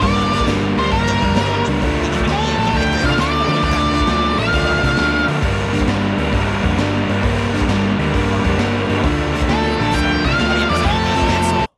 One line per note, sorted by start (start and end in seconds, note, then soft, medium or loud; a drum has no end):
0.02 0.40 G1 medium
0.02 0.30 G2 medium
0.02 0.31 D3 medium
0.02 0.31 G3 medium
0.02 0.31 A#3 medium
0.02 0.33 D4 loud
0.02 0.44 D5 medium
0.02 kick loud
0.02 open hi-hat medium
0.31 0.45 G2 medium
0.31 0.45 D3 medium
0.31 0.45 G3 medium
0.31 0.46 A#3 medium
0.31 0.47 D4 medium
0.31 open hi-hat medium
0.40 kick medium
0.46 0.72 G1 medium
0.46 0.77 G2 medium
0.46 0.77 D3 medium
0.46 0.78 G3 medium
0.46 0.78 A#3 medium
0.46 0.79 D4 medium
0.46 snare medium
0.46 open hi-hat medium
0.77 0.89 D2 medium
0.77 0.91 G2 medium
0.77 0.91 D3 medium
0.77 0.92 G3 medium
0.77 0.92 A#3 medium
0.77 0.93 D4 medium
0.77 0.92 C5 medium
0.77 open hi-hat soft
0.91 1.17 G1 medium
0.91 1.20 G2 medium
0.91 1.21 D3 medium
0.91 1.21 G3 medium
0.91 1.22 A#3 loud
0.91 1.23 D4 loud
0.91 1.64 A#4 medium
0.91 kick medium
0.91 open hi-hat medium
1.22 1.35 F2 medium
1.22 1.36 G2 medium
1.22 1.36 D3 medium
1.22 1.37 G3 medium
1.22 1.38 A#3 medium
1.22 1.38 D4 medium
1.22 kick medium
1.22 open hi-hat soft
1.36 1.62 G1 medium
1.36 1.67 G2 medium
1.36 1.67 D3 medium
1.36 1.67 G3 medium
1.36 1.68 A#3 medium
1.36 1.68 D4 medium
1.36 snare loud
1.36 open hi-hat medium
1.67 1.82 C#2 medium
1.67 1.82 G2 medium
1.67 1.82 D3 medium
1.67 1.82 G3 medium
1.67 1.82 A#3 medium
1.67 1.84 D4 medium
1.67 open hi-hat soft
1.82 2.20 D2 medium
1.82 2.13 D3 medium
1.82 2.13 F3 medium
1.82 2.14 A3 medium
1.82 2.14 D4 loud
1.82 kick loud
1.82 open hi-hat medium
2.13 2.27 D3 medium
2.13 2.28 F3 medium
2.13 2.28 A3 medium
2.13 2.28 D4 medium
2.13 open hi-hat soft
2.20 kick medium
2.26 2.52 D2 medium
2.26 2.57 D3 medium
2.26 2.57 F3 medium
2.26 2.58 A3 medium
2.26 2.59 D4 medium
2.26 snare medium
2.26 open hi-hat medium
2.32 2.76 A4 medium
2.58 2.70 A1 medium
2.58 2.71 D3 medium
2.58 2.72 F3 medium
2.58 2.72 A3 medium
2.58 2.73 D4 medium
2.58 open hi-hat soft
2.72 2.98 D2 medium
2.72 3.02 D3 medium
2.72 3.03 F3 medium
2.72 3.03 A3 medium
2.72 3.05 D4 medium
2.72 kick medium
2.72 open hi-hat medium
2.77 3.03 G5 medium
3.03 3.15 C3 medium
3.03 3.17 D3 medium
3.03 3.17 F3 medium
3.03 3.18 A3 medium
3.03 3.19 D4 medium
3.03 3.19 F5 medium
3.03 kick medium
3.03 open hi-hat soft
3.18 3.43 D2 medium
3.18 3.48 D3 medium
3.18 3.48 F3 medium
3.18 3.48 A3 medium
3.18 3.50 D4 medium
3.18 3.63 D5 medium
3.18 snare loud
3.18 open hi-hat medium
3.48 3.60 D3 medium
3.48 3.62 D3 medium
3.48 3.62 F3 medium
3.48 3.62 A3 medium
3.48 3.63 D4 medium
3.48 open hi-hat soft
3.63 4.00 D2 medium
3.63 3.91 D3 medium
3.63 3.92 F3 medium
3.63 3.93 A3 medium
3.63 3.93 D4 loud
3.63 4.39 D5 medium
3.63 kick loud
3.63 open hi-hat medium
3.92 4.07 D3 medium
3.92 4.07 F3 medium
3.92 4.07 A3 medium
3.92 4.08 D4 medium
3.92 open hi-hat soft
4.00 kick medium
4.07 4.33 D2 medium
4.07 4.36 D3 medium
4.07 4.37 F3 medium
4.07 4.37 A3 medium
4.07 4.38 D4 medium
4.07 snare loud
4.07 open hi-hat medium
4.37 4.50 A1 medium
4.37 4.52 D3 medium
4.37 4.52 F3 medium
4.37 4.52 A3 medium
4.37 4.53 D4 medium
4.37 5.25 F5 medium
4.37 open hi-hat soft
4.52 4.78 D2 medium
4.52 4.81 D3 medium
4.52 4.81 F3 medium
4.52 4.81 A3 loud
4.52 4.82 D4 medium
4.52 kick medium
4.52 open hi-hat medium
4.82 4.95 C3 medium
4.82 4.96 D3 medium
4.82 4.96 F3 medium
4.82 4.97 A3 medium
4.82 4.98 D4 medium
4.82 kick medium
4.82 open hi-hat medium
4.97 5.23 D2 medium
4.97 5.25 D3 medium
4.97 5.26 F3 medium
4.97 5.27 A3 medium
4.97 5.27 D4 medium
4.97 snare medium
4.97 open hi-hat medium
5.27 5.41 D3 medium
5.27 5.43 D3 medium
5.27 5.42 F3 medium
5.27 5.42 A3 medium
5.27 5.42 D4 medium
5.27 open hi-hat soft
5.41 5.80 G1 medium
5.41 5.72 G2 medium
5.41 5.72 D3 medium
5.41 5.73 G3 medium
5.41 5.73 A#3 loud
5.41 5.74 D4 medium
5.41 kick loud
5.41 open hi-hat medium
5.72 5.87 G2 medium
5.72 5.87 D3 medium
5.72 5.88 G3 medium
5.72 5.88 A#3 medium
5.72 5.89 D4 medium
5.72 open hi-hat soft
5.80 kick medium
5.87 6.13 G1 medium
5.87 6.19 G2 medium
5.87 6.18 D3 medium
5.87 6.20 G3 medium
5.87 6.20 A#3 medium
5.87 6.21 D4 medium
5.87 snare medium
5.87 open hi-hat medium
6.18 6.30 D2 medium
6.18 6.32 G2 medium
6.18 6.31 D3 medium
6.18 6.32 G3 medium
6.18 6.33 A#3 medium
6.18 6.33 D4 medium
6.18 open hi-hat soft
6.32 6.58 G1 medium
6.32 6.62 G2 medium
6.32 6.62 D3 medium
6.32 6.62 G3 medium
6.32 6.63 A#3 medium
6.32 6.63 D4 medium
6.32 kick loud
6.32 open hi-hat medium
6.63 6.75 F2 medium
6.63 6.76 G2 medium
6.63 6.77 D3 medium
6.63 6.77 G3 medium
6.63 6.77 A#3 medium
6.63 6.78 D4 medium
6.63 kick medium
6.63 open hi-hat soft
6.77 7.03 G1 medium
6.77 7.08 G2 medium
6.77 7.08 D3 medium
6.77 7.08 G3 medium
6.77 7.08 A#3 medium
6.77 7.10 D4 medium
6.77 snare loud
6.77 open hi-hat medium
7.09 7.22 G2 medium
7.09 7.21 G2 medium
7.09 7.22 D3 medium
7.09 7.23 G3 medium
7.09 7.23 A#3 medium
7.09 7.24 D4 medium
7.09 open hi-hat soft
7.23 7.60 G1 medium
7.23 7.52 G2 medium
7.23 7.52 D3 medium
7.23 7.52 G3 medium
7.23 7.53 A#3 loud
7.23 7.54 D4 loud
7.23 kick loud
7.23 open hi-hat medium
7.53 7.67 G2 medium
7.53 7.67 D3 medium
7.53 7.68 G3 medium
7.53 7.68 A#3 medium
7.53 7.69 D4 medium
7.53 open hi-hat soft
7.61 kick medium
7.68 7.93 G1 medium
7.68 7.97 G2 medium
7.68 7.98 D3 medium
7.68 7.98 G3 medium
7.68 7.99 A#3 medium
7.68 7.99 D4 medium
7.68 snare loud
7.68 open hi-hat medium
7.98 8.11 D2 medium
7.98 8.12 G2 medium
7.98 8.13 D3 medium
7.98 8.14 G3 medium
7.98 8.14 A#3 medium
7.98 8.13 D4 medium
7.98 open hi-hat soft
8.13 8.39 G1 medium
8.13 8.42 G2 medium
8.13 8.43 D3 medium
8.13 8.44 G3 medium
8.13 8.43 A#3 medium
8.13 8.44 D4 medium
8.13 kick medium
8.13 open hi-hat medium
8.44 8.56 F2 medium
8.44 8.56 G2 medium
8.44 8.56 D3 medium
8.44 8.57 G3 medium
8.44 8.58 A#3 medium
8.44 8.57 D4 medium
8.44 kick medium
8.44 open hi-hat medium
8.57 8.83 G1 medium
8.57 8.88 G2 medium
8.57 8.88 D3 medium
8.57 8.89 G3 medium
8.57 8.89 A#3 medium
8.57 8.89 D4 medium
8.57 snare loud
8.57 open hi-hat medium
8.89 9.03 G2 medium
8.89 9.01 G2 medium
8.89 9.03 D3 medium
8.89 9.03 G3 medium
8.89 9.03 A#3 medium
8.89 9.04 D4 medium
8.89 open hi-hat soft
9.03 9.41 D2 medium
9.03 9.34 D3 medium
9.03 9.35 F3 medium
9.03 9.35 A3 medium
9.03 9.35 D4 medium
9.03 kick loud
9.03 open hi-hat medium
9.35 9.48 D3 medium
9.35 9.50 F3 medium
9.35 9.50 A3 medium
9.35 9.50 D4 medium
9.35 open hi-hat medium
9.42 kick medium
9.48 9.74 D2 medium
9.48 9.78 D3 medium
9.48 9.79 F3 medium
9.48 9.80 A3 medium
9.48 9.79 D4 medium
9.48 9.95 A4 medium
9.48 snare medium
9.48 open hi-hat medium
9.79 9.92 A1 medium
9.79 9.93 D3 medium
9.79 9.93 F3 medium
9.79 9.94 A3 medium
9.79 9.94 D4 medium
9.79 open hi-hat soft
9.94 10.19 D2 medium
9.94 10.24 D3 medium
9.94 10.25 F3 medium
9.94 10.25 A3 medium
9.94 10.26 D4 medium
9.94 10.22 G5 loud
9.94 kick loud
9.94 open hi-hat medium
10.24 10.37 C3 medium
10.24 10.39 D3 medium
10.24 10.40 F3 medium
10.24 10.40 A3 medium
10.24 10.40 D4 medium
10.24 10.69 F5 medium
10.24 kick medium
10.24 open hi-hat soft
10.39 10.64 D2 medium
10.39 10.70 D3 medium
10.39 10.70 F3 medium
10.39 10.70 A3 medium
10.39 10.70 D4 medium
10.39 snare loud
10.39 open hi-hat medium
10.69 10.85 E2 medium
10.69 10.84 D3 medium
10.69 10.84 F3 medium
10.69 10.84 A3 medium
10.69 10.84 D4 medium
10.69 10.85 D5 medium
10.69 open hi-hat soft
10.83 11.21 F1 medium
10.83 11.13 F2 medium
10.83 11.13 C3 medium
10.83 11.13 F3 medium
10.83 11.14 A3 loud
10.83 11.14 C4 loud
10.83 11.66 A4 medium
10.83 kick loud
10.83 open hi-hat medium
11.14 11.27 F2 medium
11.14 11.27 C3 medium
11.14 11.28 F3 medium
11.14 11.28 A3 medium
11.14 11.28 C4 medium
11.14 open hi-hat soft
11.22 kick medium
11.28 11.54 F1 medium
11.28 11.59 F2 medium
11.28 11.60 C3 medium
11.28 11.60 F3 medium
11.28 11.60 A3 medium
11.28 11.61 C4 medium
11.28 snare loud
11.28 open hi-hat medium
11.59 11.66 C2 medium
11.59 11.66 F2 medium
11.59 11.66 C3 medium
11.59 11.66 F3 medium
11.59 11.66 A3 medium
11.59 11.66 C4 medium
11.59 open hi-hat soft